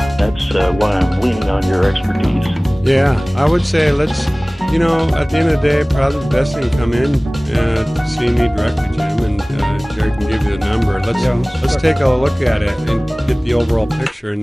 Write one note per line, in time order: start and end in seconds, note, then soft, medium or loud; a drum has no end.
0.00 0.32 C#2 medium
0.00 0.12 G#3 medium
0.00 0.12 C#4 medium
0.00 0.12 F4 medium
0.00 0.57 F5 medium
0.00 0.59 G#5 loud
0.00 shaker loud
0.09 closed hi-hat medium
0.18 0.38 G#3 medium
0.18 0.38 C#4 medium
0.18 0.38 F4 medium
0.18 kick loud
0.18 cross-stick medium
0.18 closed hi-hat medium
0.18 shaker medium
0.39 0.73 C#2 medium
0.39 closed hi-hat medium
0.39 shaker medium
0.51 0.62 G#3 medium
0.51 0.63 C#4 medium
0.51 0.62 F4 medium
0.51 cross-stick medium
0.51 closed hi-hat medium
0.59 0.79 F5 medium
0.59 0.79 G#5 medium
0.59 kick medium
0.59 closed hi-hat medium
0.59 shaker medium
0.72 0.89 G#3 medium
0.72 0.90 C#4 medium
0.72 0.90 F4 medium
0.81 0.98 G#1 medium
0.81 0.88 D#5 medium
0.81 0.86 F#5 medium
0.81 cross-stick medium
0.81 closed hi-hat medium
0.81 shaker medium
0.88 0.95 F#5 medium
0.88 closed hi-hat medium
0.93 shaker soft
0.97 1.03 F#5 medium
1.01 1.34 F#2 loud
1.01 1.19 A#3 medium
1.01 1.20 C#4 medium
1.01 1.19 F#4 medium
1.01 1.10 F#5 medium
1.01 kick loud
1.01 closed hi-hat medium
1.01 shaker medium
1.11 1.18 F#5 medium
1.11 cross-stick medium
1.21 1.26 F#5 medium
1.21 closed hi-hat medium
1.21 shaker medium
1.27 1.34 F#5 medium
1.32 1.51 A#3 medium
1.32 1.51 C#4 medium
1.32 1.51 F#4 medium
1.32 closed hi-hat medium
1.32 shaker soft
1.37 1.42 F#5 soft
1.41 1.58 C#2 medium
1.41 1.49 F#5 medium
1.41 kick medium
1.41 cross-stick medium
1.41 closed hi-hat medium
1.41 shaker medium
1.50 1.56 F#5 soft
1.57 1.62 F#5 medium
1.62 1.95 F#2 medium
1.62 1.76 A#3 medium
1.62 1.76 C#4 medium
1.62 1.76 F#4 medium
1.62 1.70 F#5 soft
1.62 closed hi-hat medium
1.62 shaker medium
1.72 1.77 F#5 medium
1.72 closed hi-hat medium
1.72 shaker soft
1.78 1.85 F#5 medium
1.83 2.01 A#3 medium
1.83 2.01 C#4 medium
1.83 2.02 F#4 medium
1.83 1.92 F#5 medium
1.83 kick loud
1.83 snare medium
1.83 shaker medium
1.94 2.00 F#5 medium
2.01 2.20 F#2 medium
2.01 2.07 F#5 medium
2.01 high tom medium
2.01 shaker medium
2.08 2.15 F#5 medium
2.14 2.26 A#3 medium
2.14 2.26 C#4 medium
2.14 2.26 F#4 medium
2.14 high tom medium
2.14 shaker soft
2.23 2.42 G#2 medium
2.23 kick medium
2.23 mid tom medium
2.23 shaker medium
2.34 2.52 A#3 medium
2.34 2.53 C#4 medium
2.34 2.53 F#4 medium
2.42 2.63 F#2 medium
2.42 floor tom medium
2.42 shaker loud
2.54 floor tom medium
2.54 shaker soft
2.64 2.90 F#2 medium
2.64 2.83 A#3 medium
2.64 2.83 C#4 medium
2.64 2.83 F#4 medium
2.64 kick loud
2.64 closed hi-hat medium
2.64 shaker medium
2.76 shaker soft
2.86 cross-stick medium
2.86 closed hi-hat medium
2.86 shaker medium
2.95 3.19 F#2 medium
2.95 3.08 A#3 medium
2.95 3.08 C#4 medium
2.95 3.08 F#4 medium
2.95 closed hi-hat medium
2.95 shaker soft
3.06 kick medium
3.06 closed hi-hat medium
3.06 shaker medium
3.16 3.64 A#3 medium
3.16 3.65 C#4 medium
3.16 3.65 F#4 medium
3.16 cross-stick medium
3.16 shaker soft
3.26 3.51 F#2 medium
3.26 closed hi-hat medium
3.26 shaker medium
3.37 closed hi-hat medium
3.47 kick loud
3.47 snare medium
3.47 shaker medium
3.58 3.98 F#2 medium
3.58 snare medium
3.66 shaker medium
3.77 snare medium
3.77 shaker soft
3.86 kick medium
3.86 snare medium
3.86 shaker medium
4.06 4.25 C#2 medium
4.06 snare medium
4.06 shaker medium
4.10 4.17 G#5 medium
4.18 4.25 G#5 medium
4.18 snare medium
4.18 shaker soft
4.27 4.53 F#2 medium
4.27 4.47 A#3 medium
4.27 4.47 C#4 medium
4.27 4.47 F#4 medium
4.27 4.32 G#5 medium
4.27 kick loud
4.27 crash medium
4.27 shaker loud
4.34 4.40 G#5 medium
4.42 4.47 G#5 medium
4.47 4.54 G#5 medium
4.47 cross-stick medium
4.47 closed hi-hat medium
4.47 shaker medium
4.58 4.93 F#3 medium
4.58 4.71 A#3 medium
4.58 4.71 C#4 medium
4.58 4.71 F#4 medium
4.58 4.88 A#5 medium
4.58 closed hi-hat medium
4.68 kick medium
4.68 cross-stick medium
4.68 closed hi-hat medium
4.68 shaker medium
4.80 4.98 A#3 medium
4.80 4.98 C#4 medium
4.80 4.98 F4 medium
4.88 closed hi-hat medium
4.88 shaker medium
4.93 5.11 F#5 medium
4.99 5.25 D#2 medium
4.99 cross-stick medium
4.99 closed hi-hat medium
5.08 5.23 A#3 medium
5.08 5.23 C#4 medium
5.08 5.23 F#4 medium
5.08 kick medium
5.08 closed hi-hat soft
5.08 shaker medium
5.12 5.32 F#5 medium
5.29 5.63 F#2 medium
5.29 5.49 A#3 medium
5.29 5.49 C#4 medium
5.29 5.49 F#4 medium
5.29 closed hi-hat medium
5.29 shaker medium
5.34 5.51 F5 medium
5.40 cross-stick medium
5.40 closed hi-hat medium
5.49 kick medium
5.49 closed hi-hat medium
5.49 shaker medium
5.54 5.71 D#5 medium
5.62 5.80 A#3 medium
5.62 5.80 C#4 medium
5.62 5.80 F#4 medium
5.70 5.88 D#2 medium
5.70 5.82 C#5 medium
5.70 cross-stick medium
5.70 closed hi-hat medium
5.70 shaker medium
5.81 closed hi-hat soft
5.90 6.16 D2 medium
5.90 6.10 A3 medium
5.90 6.10 D4 medium
5.90 6.10 F#4 medium
5.90 kick loud
5.90 closed hi-hat medium
5.90 shaker medium
5.95 6.14 E5 medium
6.10 cross-stick medium
6.10 closed hi-hat medium
6.10 shaker medium
6.14 6.34 C#5 medium
6.21 6.56 D3 medium
6.21 6.34 A3 medium
6.21 6.34 D4 medium
6.21 6.34 F#4 medium
6.21 closed hi-hat medium
6.31 6.52 D5 medium
6.31 kick medium
6.31 cross-stick medium
6.31 closed hi-hat medium
6.31 shaker medium
6.42 6.61 A3 medium
6.42 6.61 D4 medium
6.42 6.61 E4 medium
6.51 6.91 E5 medium
6.51 closed hi-hat medium
6.51 shaker medium
6.62 6.88 C#2 medium
6.62 cross-stick medium
6.62 closed hi-hat medium
6.72 6.86 A3 medium
6.72 6.86 D4 medium
6.72 6.86 A4 medium
6.72 kick medium
6.72 closed hi-hat medium
6.72 shaker medium
6.92 7.27 D2 medium
6.92 7.12 A3 medium
6.92 7.12 D4 medium
6.92 7.13 E4 medium
6.92 closed hi-hat medium
6.92 shaker medium
7.04 cross-stick medium
7.04 closed hi-hat medium
7.14 kick medium
7.14 closed hi-hat medium
7.14 shaker medium
7.25 7.43 A3 medium
7.25 7.43 D4 medium
7.25 7.44 F#4 medium
7.34 7.51 D2 medium
7.34 cross-stick medium
7.34 closed hi-hat medium
7.34 shaker medium
7.45 closed hi-hat medium
7.55 7.80 D#2 medium
7.55 7.74 A#3 medium
7.55 7.74 D#4 medium
7.55 7.74 F#4 medium
7.55 7.66 D#5 medium
7.55 kick loud
7.55 closed hi-hat medium
7.55 shaker medium
7.76 7.95 D#5 medium
7.76 cross-stick medium
7.76 closed hi-hat medium
7.76 shaker medium
7.86 8.19 D#3 medium
7.86 7.98 A#3 medium
7.86 7.98 D#4 medium
7.86 7.98 F#4 medium
7.86 closed hi-hat medium
7.96 8.16 F#5 medium
7.96 kick medium
7.96 cross-stick medium
7.96 closed hi-hat medium
7.96 shaker medium
8.07 8.25 A#3 medium
8.07 8.26 D#4 medium
8.07 8.26 F4 medium
8.16 8.27 F#5 medium
8.16 closed hi-hat medium
8.16 shaker medium
8.27 8.51 C#2 medium
8.27 cross-stick medium
8.27 closed hi-hat medium
8.37 8.50 A#3 medium
8.37 8.50 D#4 medium
8.37 8.50 F#4 medium
8.37 8.59 F5 medium
8.37 kick medium
8.37 closed hi-hat medium
8.37 shaker medium
8.57 8.90 D#2 medium
8.57 8.77 A#3 medium
8.57 8.77 D#4 medium
8.57 8.77 G#4 medium
8.57 8.79 D#5 medium
8.57 closed hi-hat medium
8.57 shaker medium
8.68 cross-stick medium
8.68 closed hi-hat medium
8.77 8.87 F#5 medium
8.77 kick medium
8.77 closed hi-hat medium
8.77 shaker medium
8.89 9.07 A#3 medium
8.89 9.07 D#4 medium
8.89 9.07 F#4 medium
8.97 9.14 D#3 medium
8.97 9.41 F5 medium
8.97 cross-stick medium
8.97 closed hi-hat medium
8.97 shaker medium
9.09 closed hi-hat medium
9.18 9.44 C#2 medium
9.18 9.37 G#3 medium
9.18 9.37 C#4 medium
9.18 9.38 F4 medium
9.18 kick medium
9.18 closed hi-hat medium
9.18 shaker medium
9.39 9.61 G#5 medium
9.39 cross-stick medium
9.39 closed hi-hat medium
9.39 shaker medium
9.49 9.83 C#3 medium
9.49 9.62 G#3 medium
9.49 9.62 C#4 medium
9.49 9.62 F4 medium
9.49 closed hi-hat soft
9.59 9.80 A#5 loud
9.59 kick medium
9.59 cross-stick medium
9.59 closed hi-hat medium
9.59 shaker medium
9.69 9.88 G#3 medium
9.69 9.88 C#4 medium
9.69 9.88 D#4 medium
9.79 closed hi-hat medium
9.79 shaker medium
9.84 9.93 G#5 medium
9.90 10.15 A#1 medium
9.90 cross-stick medium
9.90 closed hi-hat medium
9.99 10.13 G#3 medium
9.99 10.13 C#4 medium
9.99 10.13 F4 medium
9.99 10.10 G#5 medium
9.99 kick medium
9.99 closed hi-hat soft
9.99 shaker medium
10.11 10.17 G#5 medium
10.18 10.53 C#2 medium
10.18 10.39 G#3 medium
10.18 10.39 C#4 medium
10.18 10.40 G#4 medium
10.18 10.23 G#5 medium
10.18 closed hi-hat medium
10.18 shaker medium
10.25 10.32 G#5 medium
10.32 10.38 G#5 medium
10.32 cross-stick medium
10.32 closed hi-hat soft
10.39 10.45 G#5 medium
10.39 kick medium
10.39 closed hi-hat medium
10.39 shaker medium
10.46 10.54 G#5 medium
10.52 10.71 G#3 medium
10.52 10.71 C#4 medium
10.52 10.71 F4 medium
10.61 10.78 C#2 medium
10.61 10.69 F#5 medium
10.61 cross-stick medium
10.61 closed hi-hat medium
10.61 shaker medium
10.71 10.77 F#5 medium
10.71 closed hi-hat medium
10.78 10.85 F#5 medium
10.78 closed hi-hat medium
10.82 11.08 F#2 medium
10.82 11.01 A#3 medium
10.82 11.02 C#4 medium
10.82 11.02 F#4 medium
10.82 kick medium
10.82 shaker medium
10.87 10.93 F#5 medium
10.94 11.00 F#5 medium
11.02 11.08 F#5 medium
11.02 cross-stick medium
11.02 closed hi-hat medium
11.02 shaker medium
11.13 11.46 F#3 medium
11.13 11.26 A#3 medium
11.13 11.26 C#4 medium
11.13 11.26 G#4 medium
11.13 11.45 A#5 medium
11.13 closed hi-hat medium
11.23 kick medium
11.23 cross-stick medium
11.23 closed hi-hat medium
11.23 shaker medium
11.34 11.53 A#3 medium
11.34 11.53 C#4 medium
11.34 11.53 F#4 medium
11.44 11.66 F#5 medium
11.44 closed hi-hat medium
11.44 shaker medium
11.54 11.78 D#2 medium
11.54 cross-stick medium
11.54 closed hi-hat medium
11.63 11.77 A#3 medium
11.63 11.78 C#4 medium
11.63 11.78 F#4 medium
11.63 kick loud
11.63 closed hi-hat medium
11.63 shaker medium
11.68 11.87 F#5 medium
11.84 12.17 F#2 medium
11.84 12.04 A#3 medium
11.84 12.04 C#4 medium
11.84 12.04 G#4 medium
11.84 12.07 F5 medium
11.84 closed hi-hat medium
11.84 shaker medium
11.96 cross-stick medium
11.96 closed hi-hat medium
12.05 12.27 D#5 medium
12.05 kick medium
12.05 closed hi-hat medium
12.05 shaker medium
12.18 12.35 A#3 medium
12.18 12.35 C#4 medium
12.18 12.36 F#4 medium
12.25 12.42 F2 medium
12.25 12.45 C#5 medium
12.25 cross-stick medium
12.25 closed hi-hat medium
12.25 shaker medium
12.37 closed hi-hat medium
12.46 12.72 D#2 medium
12.46 12.65 A#3 medium
12.46 12.65 D#4 medium
12.46 12.66 F#4 medium
12.46 12.66 D#5 medium
12.46 kick loud
12.46 closed hi-hat medium
12.46 shaker medium
12.67 12.76 B4 medium
12.67 cross-stick medium
12.67 closed hi-hat medium
12.67 shaker medium
12.77 13.10 D#3 medium
12.77 12.90 A#3 medium
12.77 12.90 D#4 medium
12.77 12.90 F#4 medium
12.77 closed hi-hat soft
12.87 13.09 C#5 medium
12.87 kick medium
12.87 cross-stick medium
12.87 closed hi-hat medium
12.87 shaker medium
12.98 13.17 A#3 medium
12.98 13.17 D#4 medium
12.98 13.17 F#4 medium
13.07 13.47 D#5 medium
13.07 closed hi-hat medium
13.07 shaker medium
13.18 13.43 C#2 medium
13.18 cross-stick medium
13.18 closed hi-hat medium
13.28 13.41 A#3 medium
13.28 13.41 D#4 medium
13.28 13.41 F#4 medium
13.28 kick medium
13.28 closed hi-hat medium
13.28 shaker medium
13.48 13.81 D#2 medium
13.48 13.67 A#3 medium
13.48 13.68 D#4 medium
13.48 13.68 F4 medium
13.48 closed hi-hat medium
13.48 shaker medium
13.60 cross-stick medium
13.60 closed hi-hat medium
13.68 kick medium
13.68 closed hi-hat medium
13.68 shaker medium
13.81 13.99 A#3 medium
13.81 13.99 D#4 medium
13.81 13.99 F#4 medium
13.89 14.06 D#3 medium
13.89 13.99 G#5 medium
13.89 cross-stick medium
13.89 closed hi-hat medium
13.89 shaker medium
14.00 14.06 G#5 medium
14.00 closed hi-hat medium